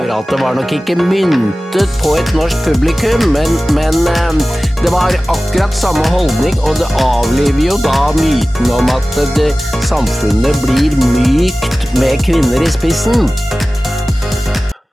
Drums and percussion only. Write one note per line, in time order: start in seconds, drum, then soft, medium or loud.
0.38 clap loud
1.33 clap loud
1.79 kick loud
1.79 closed hi-hat medium
1.79 crash loud
1.79 shaker loud
1.94 closed hi-hat soft
2.03 open hi-hat loud
2.03 shaker medium
2.17 snare soft
2.17 closed hi-hat soft
2.27 kick loud
2.27 snare loud
2.27 clap loud
2.27 closed hi-hat medium
2.27 shaker medium
2.40 snare soft
2.40 closed hi-hat soft
2.51 open hi-hat medium
2.51 shaker medium
2.64 closed hi-hat soft
2.74 kick loud
2.74 closed hi-hat medium
2.74 open hi-hat medium
2.88 closed hi-hat soft
2.98 kick medium
2.98 open hi-hat loud
2.98 shaker medium
3.12 closed hi-hat soft
3.21 kick loud
3.21 snare loud
3.21 clap loud
3.21 closed hi-hat medium
3.21 shaker medium
3.35 closed hi-hat soft
3.45 open hi-hat medium
3.45 shaker medium
3.59 closed hi-hat soft
3.69 kick loud
3.69 closed hi-hat medium
3.69 shaker medium
3.83 closed hi-hat soft
3.92 open hi-hat loud
3.92 shaker medium
4.06 closed hi-hat soft
4.16 kick loud
4.16 snare loud
4.16 clap loud
4.16 closed hi-hat medium
4.16 shaker medium
4.30 snare medium
4.30 closed hi-hat soft
4.40 open hi-hat medium
4.40 shaker medium
4.53 snare soft
4.53 closed hi-hat soft
4.63 kick loud
4.63 closed hi-hat medium
4.63 shaker medium
4.77 closed hi-hat soft
4.87 kick medium
4.87 open hi-hat loud
4.87 shaker medium
5.01 closed hi-hat soft
5.10 kick loud
5.10 snare loud
5.10 clap loud
5.10 closed hi-hat medium
5.10 shaker medium
5.24 closed hi-hat soft
5.33 open hi-hat loud
5.33 shaker medium
5.48 closed hi-hat soft
5.58 kick loud
5.58 closed hi-hat medium
5.58 shaker medium
5.72 closed hi-hat soft
5.81 open hi-hat loud
5.81 shaker medium
5.95 snare soft
5.95 closed hi-hat soft
6.05 kick loud
6.05 snare loud
6.05 clap loud
6.05 closed hi-hat medium
6.05 shaker medium
6.19 snare soft
6.19 closed hi-hat soft
6.29 open hi-hat loud
6.29 shaker medium
6.42 closed hi-hat soft
6.52 kick loud
6.52 closed hi-hat medium
6.52 open hi-hat medium
6.66 closed hi-hat soft
6.75 kick medium
6.75 open hi-hat loud
6.75 shaker medium
6.90 closed hi-hat soft
6.99 kick loud
6.99 snare loud
6.99 clap loud
6.99 closed hi-hat medium
6.99 shaker medium
7.13 closed hi-hat soft
7.23 open hi-hat medium
7.23 shaker medium
7.37 closed hi-hat soft
7.46 kick loud
7.46 closed hi-hat medium
7.46 shaker medium
7.61 closed hi-hat soft
7.70 open hi-hat loud
7.70 shaker medium
7.84 closed hi-hat soft
7.94 kick loud
7.94 snare loud
7.94 clap loud
7.94 closed hi-hat medium
7.94 shaker medium
8.08 snare medium
8.08 closed hi-hat soft
8.17 open hi-hat medium
8.17 shaker medium
8.31 snare soft
8.31 closed hi-hat soft
8.41 kick loud
8.41 closed hi-hat medium
8.41 shaker medium
8.55 closed hi-hat soft
8.65 kick medium
8.65 open hi-hat loud
8.65 shaker medium
8.79 closed hi-hat soft
8.88 kick loud
8.88 snare loud
8.88 clap loud
8.88 closed hi-hat medium
8.88 shaker medium
9.02 closed hi-hat soft
9.12 open hi-hat loud
9.26 closed hi-hat soft
9.35 kick loud
9.35 closed hi-hat medium
9.35 shaker medium
9.50 closed hi-hat soft
9.59 open hi-hat loud
9.59 shaker medium
9.73 snare soft
9.73 closed hi-hat soft
9.83 kick loud
9.83 snare loud
9.83 clap loud
9.83 closed hi-hat medium
9.83 shaker medium
9.97 snare soft
9.97 closed hi-hat soft
10.06 open hi-hat medium
10.06 shaker medium
10.21 closed hi-hat soft
10.30 kick loud
10.30 closed hi-hat medium
10.30 open hi-hat medium
10.44 closed hi-hat soft
10.54 kick medium
10.54 open hi-hat loud
10.54 shaker medium
10.68 closed hi-hat soft
10.77 kick loud
10.77 snare loud
10.77 clap loud
10.77 closed hi-hat medium
10.77 shaker medium
10.91 closed hi-hat soft
11.01 open hi-hat medium
11.01 shaker medium
11.15 closed hi-hat soft
11.25 kick loud
11.25 closed hi-hat medium
11.25 shaker medium
11.39 closed hi-hat soft
11.48 open hi-hat loud
11.48 shaker medium
11.62 closed hi-hat soft
11.72 kick loud
11.72 snare loud
11.72 clap loud
11.72 closed hi-hat medium
11.72 shaker medium
11.86 snare medium
11.86 closed hi-hat soft
11.96 open hi-hat medium
11.96 shaker medium
12.09 snare soft
12.09 closed hi-hat soft
12.19 kick loud
12.19 closed hi-hat medium
12.19 shaker medium
12.33 closed hi-hat soft
12.43 kick medium
12.43 open hi-hat loud
12.43 shaker medium
12.57 closed hi-hat soft
12.66 kick loud
12.66 snare loud
12.66 clap loud
12.66 closed hi-hat medium
12.66 shaker medium
12.80 closed hi-hat soft
12.90 open hi-hat medium
12.90 shaker medium
13.04 closed hi-hat soft
13.14 kick loud
13.14 closed hi-hat medium
13.14 shaker medium
13.28 closed hi-hat soft
13.37 open hi-hat loud
13.37 shaker medium
13.50 snare soft
13.50 closed hi-hat soft
13.61 kick loud
13.61 snare loud
13.61 clap loud
13.61 closed hi-hat medium
13.61 shaker medium
13.75 snare soft
13.75 closed hi-hat soft
13.85 open hi-hat medium
13.85 shaker medium
13.98 closed hi-hat soft
14.08 kick loud
14.08 closed hi-hat medium
14.08 open hi-hat medium
14.22 closed hi-hat soft
14.32 kick medium
14.32 open hi-hat loud
14.32 shaker medium
14.46 closed hi-hat soft
14.55 kick loud
14.55 snare loud
14.55 clap loud
14.55 closed hi-hat medium
14.55 shaker medium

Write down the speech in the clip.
viralt. Det var nok ikke myntet på et norsk publikum, men, men eh, det var akkurat samme holdning, og det avliver jo da myten om at det, samfunnet blir mykt med kvinner i spissen.